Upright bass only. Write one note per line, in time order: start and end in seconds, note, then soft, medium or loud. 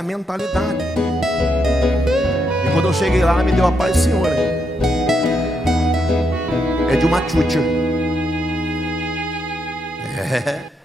0.53 1.21 E2 medium
1.38 2.06 C#2 medium
2.23 2.92 F#2 medium
3.08 3.77 B1 medium
3.94 4.62 E2 medium
4.79 5.47 B1 medium
5.64 6.32 E2 medium
6.49 7.17 B1 medium
7.34 10.68 E2 medium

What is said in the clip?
a mentalidade. E quando eu cheguei lá, ela me deu a paz do Senhor ainda. é de uma tchutcher. É,